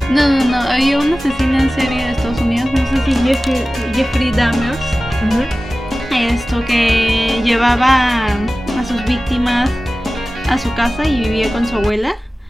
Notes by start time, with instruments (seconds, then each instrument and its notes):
0.00 fm bass F#1, clean electric guitar F#2 F4 C#5, kick
0.19 fm bass F#1, clean electric guitar F#3 A#4, kick, closed hi-hat
0.31 clean electric guitar C#5
0.40 clean electric guitar A#3, snare, closed hi-hat
0.49 clean electric guitar D#5
0.60 clean electric guitar F#3 C#5, closed hi-hat
0.71 clean electric guitar C#5
0.81 clean electric guitar C#3, snare, closed hi-hat
0.92 clean electric guitar A#4
1.00 clean electric guitar G#4 C#5, closed hi-hat
1.19 clean electric guitar C#4 B4, closed hi-hat
1.30 clean electric guitar C#5
1.39 fm bass D#2, clean electric guitar D#2 D#4 C#5, kick, closed hi-hat
1.51 clean electric guitar F#4
1.58 fm bass D#2, clean electric guitar D#3 A#4, kick, closed hi-hat
1.69 clean electric guitar C#5
1.79 clean electric guitar C#4, snare, closed hi-hat
1.88 clean electric guitar D#5
1.96 clean electric guitar D#3 C#5, snare, closed hi-hat
2.08 clean electric guitar C#5
2.16 fm bass A#1, clean electric guitar G#2, kick, snare, closed hi-hat
2.28 clean electric guitar A#4
2.35 fm bass G#2, clean electric guitar A#2 C#5, kick, closed hi-hat
2.55 clean electric guitar B2 B4, closed hi-hat
2.66 clean electric guitar C#5
2.74 fm bass C#2, clean electric guitar C#3 D#4 C#5, kick, closed hi-hat
2.95 fm bass C#2, clean electric guitar F3 A#4, kick, closed hi-hat
3.06 clean electric guitar C#5
3.15 clean electric guitar A#3, snare, closed hi-hat
3.26 clean electric guitar D#5
3.34 clean electric guitar F3 C#5, snare, closed hi-hat
3.45 clean electric guitar C#5
3.54 clean electric guitar C#3, closed hi-hat
3.66 clean electric guitar A#4
3.74 clean electric guitar D#4 C#5, closed hi-hat
3.93 clean electric guitar B3 B4, snare, closed hi-hat
4.04 clean electric guitar C#5
4.13 fm bass D#2, clean electric guitar D#2 F#4 C#5, kick, closed hi-hat
4.33 fm bass D#2, clean electric guitar D#3 A#4, kick, closed hi-hat
4.43 clean electric guitar C#5
4.53 clean electric guitar G#3, snare, closed hi-hat
4.62 clean electric guitar A#3 D#5
4.72 clean electric guitar D#3 C#5, closed hi-hat
4.81 clean electric guitar C#5
4.92 fm bass A#1, clean electric guitar A#2, kick, closed hi-hat
5.01 clean electric guitar A#4
5.10 fm bass D#2, clean electric guitar G#4 C#5, kick, closed hi-hat
5.30 clean electric guitar A#3 B4, closed hi-hat
5.41 clean electric guitar C#4 C#5
5.50 fm bass G#1, clean electric guitar G#2 F#4, kick, crash
5.70 fm bass F#1, clean electric guitar D#3 B4, kick, closed hi-hat
5.91 clean electric guitar G#3 C#5, snare, closed hi-hat
6.00 clean electric guitar B3 G#4
6.10 clean electric guitar C#4 C#5, closed hi-hat
6.21 clean electric guitar F#4
6.29 fm bass G#1, clean electric guitar B3 G#4, kick, closed hi-hat
6.40 clean electric guitar C#5
6.48 fm bass G#1, clean electric guitar A#3 A#4, kick, closed hi-hat
6.61 clean electric guitar C#4
6.68 clean electric guitar D#3 D#5, closed hi-hat
6.89 fm bass G#1, clean electric guitar G#2 F#4, kick, closed hi-hat
7.08 fm bass G#1, clean electric guitar D#3 B4, kick, snare, closed hi-hat
7.29 clean electric guitar B3 C#5, snare, closed hi-hat
7.38 clean electric guitar G#4
7.48 clean electric guitar C#4 C#5, snare, closed hi-hat
7.58 clean electric guitar F#4
7.67 fm bass G#1, clean electric guitar G#3 G#4, kick, closed hi-hat
7.77 clean electric guitar B3 C#5
7.88 fm bass G#1, clean electric guitar C#4 A#4, kick, closed hi-hat
8.08 clean electric guitar D#3 D#5, closed hi-hat
8.27 fm bass F#1, clean electric guitar F#2 F#4, kick, closed hi-hat
8.47 fm bass F1, clean electric guitar F#3 B4, kick, closed hi-hat
8.67 clean electric guitar A#3 C#5, snare, closed hi-hat
8.78 clean electric guitar A#4
8.88 clean electric guitar A#3 C#5, closed hi-hat
8.98 clean electric guitar C#4 F#4
9.07 fm bass F#1, clean electric guitar G#4, kick, closed hi-hat
9.11 clean electric guitar A#3
9.17 clean electric guitar C#5
9.26 fm bass F#1, clean electric guitar A#4, kick, closed hi-hat
9.31 clean electric guitar C#4
9.46 clean electric guitar F#3 D#5, snare, closed hi-hat
9.66 fm bass F#1, clean electric guitar F#2 F#4, kick, closed hi-hat
9.86 fm bass F#1, clean electric guitar F#3 B4, kick, closed hi-hat
10.05 clean electric guitar G#3 C#5, snare, closed hi-hat
10.15 clean electric guitar A#3 A#4
10.25 clean electric guitar A#3 C#5, closed hi-hat
10.35 clean electric guitar C#4 F#4
10.44 fm bass F#1, clean electric guitar A#3 G#4, kick, closed hi-hat
10.57 clean electric guitar C#5
10.64 fm bass F#1, clean electric guitar C#4 A#4, kick, closed hi-hat
10.85 clean electric guitar F#3 D#5, closed hi-hat
11.04 fm bass G#1, clean electric guitar G#2 F#4, kick, closed hi-hat
11.24 fm bass F#1, clean electric guitar D#3 B4, kick, closed hi-hat
11.43 clean electric guitar B3 C#5, snare, closed hi-hat
11.55 clean electric guitar G#4
11.63 clean electric guitar C#4 C#5, closed hi-hat
11.75 clean electric guitar F#4
11.84 fm bass G#1, clean electric guitar B3 G#4, kick, snare, closed hi-hat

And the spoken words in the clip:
No, no, no. Había un asesino en serie de Estados Unidos. No sé si Jeffrey, Jeffrey Dahmers. Ujú. Esto que llevaba a sus víctimas a su casa y vivía con su abuela.